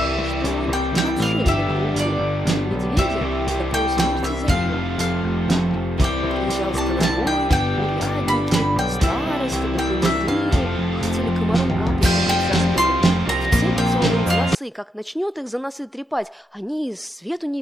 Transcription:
Already playing: C2 C3 E3 G3 C4 E4 G4 E5
0.19 C2
0.44 C2 G3 C4 E4 G4, closed hi-hat
0.68 C2 E4 G4
0.73 C4 G5
0.93 C2 G3 C4 E4, snare, closed hi-hat
0.98 G4 G5
1.19 A1 F5
1.46 G1 G2 D3 G3 B3 D4 G4 E5, kick, closed hi-hat
1.69 G1
1.94 G1 G3 B3 D4 G4, closed hi-hat
1.99 D5
2.19 G1
2.45 G1 G3 B3 D4, snare, closed hi-hat
2.50 G4
2.71 B1
2.97 C2 C3 E3 G3 C4 E4 G4 E5, kick, closed hi-hat
3.21 C2
3.47 C2 G3 C4 E4 G4, closed hi-hat
3.73 C2 G5
3.96 C2 G3 C4 E4 G4 G5, snare, closed hi-hat
4.23 C2 E5
4.47 F1 F2 C3 F3 A3 C4 F4 A4 F5, kick, closed hi-hat
4.73 F1
4.97 F1 F3 C4 F4 A4 F5, closed hi-hat
5.23 F1
5.48 F1 F3 C4 F4 A4, snare, closed hi-hat
5.74 F1
5.97 C2 C3 E3 G3 C4 E4 G4, kick, closed hi-hat
6.04 G5
6.23 C2
6.48 C2 G3 C4 E4 G4, closed hi-hat
6.74 C2 C4 E4 G4
6.78 A5
6.97 C2 G3 C4 E4 G4, snare, closed hi-hat
7.03 A5
7.25 C2 G5
7.49 G1 G2 D3 G3 B3 D4 G4 G5, kick, closed hi-hat
7.77 G1
7.99 G1 G3 B3 D4 G4, closed hi-hat
8.25 G1 G3 B3 D4 G4 B5
8.50 G1 G3 B3 D4 G4, snare, closed hi-hat
8.54 B5
8.76 B1 G5
9.00 C2 C3 E3 G3 C4 E4 G4 E5, kick, closed hi-hat
9.26 C2
9.51 C2 G3 C4 E4 G4, closed hi-hat
9.77 C2 G5
10.01 C2 G3 C4 E4 G4, snare, closed hi-hat
10.05 E5
10.28 G2 F5
10.51 F1 F2 C3 F3 A3 C4 F4 A4, kick, closed hi-hat
10.77 F1
11.02 F1 F3 C4 F4 A4, closed hi-hat
11.27 F1
11.52 F1 F3 C4 F4 A4, snare
11.70 mid tom
11.77 F1
11.87 floor tom
12.01 F1 F3 G3 C4 F4 G4 C5 G5, kick, crash, shaker
12.26 F1 G3 C4 F4 G5
12.40 shaker
12.51 F1 F3 G3 C4 F4 G4, snare, ride
12.76 C2 G3 C4 F4 C6, shaker
13.01 F1 F3 G3 C4 F4 G4, snare, ride, shaker
13.25 C2 F3 G3 C4 F4 A#5
13.41 shaker
13.51 A#1 A#2 F3 A#3 C4 F4 A#4 C5, kick, ride, shaker
13.76 A#1 A#3 C4 F4 G5
13.91 shaker
14.01 A#1 A#2 F3 A#3 C4 F4 A#4, snare, ride
14.26 F2 A#3 C4 F4, shaker
14.30 F5
14.51 F3 A#3

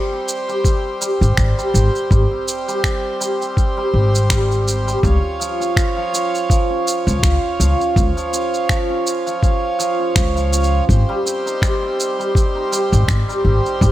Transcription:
Already playing: G3 C4 G4 C5
0.12 C4
0.28 shaker
0.48 G3, shaker
0.64 C4, kick, shaker
1.01 G3, shaker
1.21 G#1 C4, shaker
1.37 G#1, finger snap, kick, shaker
1.58 G3, shaker
1.74 G#1 C4, shaker
1.95 shaker
2.10 G#1 G3, kick, shaker
2.31 C4
2.48 shaker
2.68 G3, shaker
2.84 C4, finger snap, kick, shaker
3.20 G3, shaker
3.41 C4, shaker
3.57 kick, shaker
3.77 G3
3.93 G#1 C4
4.15 shaker
4.30 G3, finger snap, kick, shaker
4.51 C4, shaker
4.68 shaker
4.87 G3, shaker
5.03 C#2 C#4 F4 C#5, kick, shaker
5.40 F3, shaker
5.60 C#4, shaker
5.77 finger snap, kick, shaker
5.97 F3
6.13 C#4, shaker
6.35 shaker
6.50 F3, kick, shaker
6.70 C#4
6.87 shaker
7.07 C#2 F3, shaker
7.23 C#2 C#4, finger snap, kick, shaker
7.60 C#2 F3, shaker
7.80 C#4, shaker
7.96 C#2, kick, shaker
8.17 F3, shaker
8.33 C#4, shaker
8.54 shaker
8.69 F3, finger snap, kick, shaker
8.90 C#4
9.07 shaker
9.26 F3, shaker
9.43 C#4, kick, shaker
9.79 F3, shaker
9.99 C#4
10.16 C#2, finger snap, kick, shaker
10.36 F3, shaker
10.52 C#4, shaker
10.64 shaker
10.89 G#1 G4 C5, kick, shaker
11.09 G3
11.25 C4, shaker
11.46 D#4, shaker
11.62 G3, finger snap, kick, shaker
11.83 C4
12.00 shaker
12.19 G3, shaker
12.35 C4, kick, shaker
12.55 D#4
12.72 G3, shaker
12.92 G#1 C4, shaker
13.08 G#1, finger snap, kick, shaker
13.28 G3, shaker
13.45 G#1 C4
13.66 D#4, shaker
13.81 G#1 G3, kick, shaker

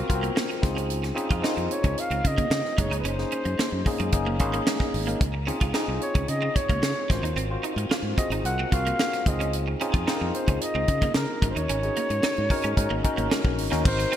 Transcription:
Already playing: C4 F4 F#4 A#4
0.09 C2 B3 F4 F#4 A#4, muted clean electric guitar stroke, kick, closed hi-hat
0.15 C4
0.23 A#3, closed hi-hat
0.36 A#3, snare
0.49 muted clean electric guitar stroke, closed hi-hat
0.62 C#2 C4 D#4 F4 G#4, kick, snare, closed hi-hat
0.77 C#4, closed hi-hat
0.90 closed hi-hat
1.03 muted clean electric guitar stroke, snare, closed hi-hat
1.15 C4 C#4 D#4 F4 G#4, closed hi-hat
1.31 F2 F4, kick, closed hi-hat
1.42 C4 D#4 F4 A#4, snare
1.57 F2, muted clean electric guitar stroke, closed hi-hat
1.71 C#5, closed hi-hat
1.84 C#2 C#4, kick, closed hi-hat
1.98 F5, closed hi-hat
2.10 C#2 C4, closed hi-hat
2.24 C#3 D#5, muted clean electric guitar stroke, kick, closed hi-hat
2.38 A#3, kick, closed hi-hat
2.50 C#3, muted clean electric guitar stroke, snare
2.65 snare
2.78 F#1 G#3 A#3 C#4 D#4 G#4 C#5, kick, closed hi-hat
2.90 C#2 D#4, closed hi-hat
2.99 B4
3.04 F#1 C#4, closed hi-hat
3.08 C5
3.18 A#3 C#4 D#4 G#4, snare
3.31 C#4, closed hi-hat
3.45 F#2, muted clean electric guitar stroke, closed hi-hat
3.59 A#3, muted fingered electric bass stroke, snare
3.72 F#2
3.86 A#3 C#4 D#4 G#4, muted clean electric guitar stroke, kick, open hi-hat
3.99 F#2 G#3, closed hi-hat
4.12 F#1 A#3 C#4 D#4 G#4, kick, closed hi-hat
4.26 A#3
4.39 G#1 A#3 C#4 D#4 G#4, muted clean electric guitar stroke, kick, closed hi-hat
4.53 A#3, closed hi-hat
4.67 G#3, snare
4.80 muted clean electric guitar stroke, kick, snare
4.94 G#1, open hi-hat
5.07 A#3 C#4 D#4 A#4, closed hi-hat
5.21 C#2, kick, closed hi-hat
5.34 muted clean electric guitar stroke
5.47 C4 C#4 D#4 F4 G#4, closed hi-hat
5.61 C#2 F4, kick, closed hi-hat
5.74 C4 D#4 F4 G#4, snare
5.88 C2, muted clean electric guitar stroke
6.01 C#5, closed hi-hat
6.15 C#2 C#4, kick, closed hi-hat
6.28 C#3 D#5, closed hi-hat
6.42 C4
6.56 C#5, muted clean electric guitar stroke, kick, closed hi-hat
6.69 C#2 A#3, kick, closed hi-hat
6.82 C#3, muted clean electric guitar stroke, snare
7.10 G#1 G#3 C4 F4 F#4 A#4 C5, kick, snare, closed hi-hat
7.22 D#2 D#4, closed hi-hat
7.36 G#1 C4, closed hi-hat
7.50 C4 F4 F#4 C5
7.63 D#4, closed hi-hat
7.76 G#2, muted clean electric guitar stroke, closed hi-hat
7.90 F4, muted fingered electric bass stroke, snare
8.03 G#2
8.18 C4 F4 F#4 G#4 D#5, muted clean electric guitar stroke, kick, closed hi-hat
8.30 G#1 D#4, closed hi-hat
8.44 C2 C4 F4 F#4 A#4 F#5, closed hi-hat
8.59 C4
8.72 C2 C4 F4 F#4 A#4 F5, muted clean electric guitar stroke, kick, closed hi-hat
8.86 A#3, closed hi-hat
8.99 A#3, snare
9.13 muted clean electric guitar stroke, snare, closed hi-hat
9.26 C#2 C4 D#4 F4 G#4 D#5, kick, closed hi-hat
9.40 C#4, closed hi-hat
9.53 closed hi-hat
9.68 muted clean electric guitar stroke
9.81 C4 C#4 D#4 F4 G#4, closed hi-hat
9.94 F2 F4, kick, closed hi-hat
10.07 C4 D#4 F4 G#4, snare
10.15 A#4
10.21 F2, muted clean electric guitar stroke
10.34 C5, closed hi-hat
10.48 C#2 C#4, kick, closed hi-hat
10.61 D#5, closed hi-hat
10.75 C#2 C4
10.88 C#3, muted clean electric guitar stroke, kick, closed hi-hat
11.02 A#3, kick, closed hi-hat
11.14 C#3 A#4, muted clean electric guitar stroke, snare
11.42 G#1 G#3 C#4 D#4 F#4 A#4, kick, closed hi-hat
11.50 C5
11.55 D#2 D#4 C#5, closed hi-hat
11.69 G#1 C#4, closed hi-hat
11.83 C#4 D#4 F#4 G#4, closed hi-hat
11.96 A#3, closed hi-hat
12.10 G#2, muted clean electric guitar stroke, closed hi-hat
12.23 D#4, muted fingered electric bass stroke, snare
12.36 G#2, closed hi-hat
12.50 C#4 D#4 F#4 A#4, muted clean electric guitar stroke, kick, open hi-hat
12.64 G#2 C#4, closed hi-hat
12.76 G#2 C#4 D#4 F#4 A#4, kick, closed hi-hat
12.90 G#1 A#3
13.04 C#4 D#4 F#4 A#4, muted clean electric guitar stroke, kick, closed hi-hat
13.17 G#1 A#3, closed hi-hat
13.31 G#3, snare
13.44 A#1, muted clean electric guitar stroke, kick
13.58 G#1, open hi-hat
13.71 D#2 A#3 C#4 D#4 F#4 A#4, snare, closed hi-hat
13.84 G#1 C4 D#4 F#4 A#4 C5, kick, crash
13.99 muted clean electric guitar stroke, closed hi-hat
14.12 C4 D#4 F#4, closed hi-hat

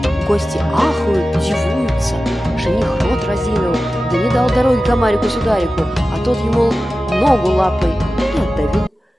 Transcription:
Already playing: G#3 C#4
0.03 D#2 D#3 G4 C#5 D#5 A#5, kick, floor tom
0.21 A#3
0.40 C#4
0.58 D#2 A#3, floor tom
0.77 C#4, snare
0.81 A#4
0.96 A#3
1.14 D#2 C#4
1.33 G4, floor tom
1.50 D#3 G4 C#5
1.70 A#3
1.88 A#1 C#4, kick
2.07 A#3
2.26 C#4, snare
2.44 A#3, floor tom
2.63 G#1 C#4 C5
2.81 G4, floor tom
3.00 B1 D#3 F#4 D#5 F#5 D#6, kick, floor tom
3.04 A#4
3.19 A#3
3.37 D#4
3.55 B1 A#3, floor tom
3.74 D#4, snare
3.93 A#3
4.11 B1 D#4 C#5
4.30 F#4, floor tom
4.48 D#3 F#4, kick
4.53 B4
4.85 F#1 D#4, kick
5.22 D#4, snare
5.41 A#3, floor tom
5.60 B1 D#4
5.78 F#4, floor tom
5.97 C#2 G#3 F4 G#4 F5 G#5 C6, kick, floor tom
6.16 G#3
6.34 C4
6.52 C#2 G#3, floor tom
6.71 C4, snare
6.90 G#3
7.07 C#2 C4
7.12 D#5
7.26 F4, floor tom
7.45 G#3 F4
7.64 G#3
7.81 G#1 C4, kick
8.00 G#3, floor tom
8.18 C#5, snare
8.37 G#3, floor tom
8.56 G#1
8.73 F4, floor tom

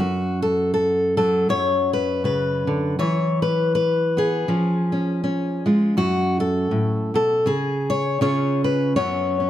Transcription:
Already playing: F#3
0.00 F#2 F#4
0.42 A4
0.74 A4
1.17 F#3 A4
1.49 F#2 C#5
1.93 B4
2.24 C#3 B4
2.67 D3
2.99 E3 C#5
3.42 B4
3.75 B4
4.17 B3 G#4
4.48 F3 C#4
4.92 C#4
5.24 C#4
5.66 G#3 F4
5.97 F#2 F#4
6.40 A4
6.71 A2
7.14 B2 A4
7.46 C#3 G#4
7.90 C#5
8.21 C#3 C#4 F4 G#4 C#5
8.64 B4
8.96 F#2 F#3 B3 C#4 C#5
9.40 C#4

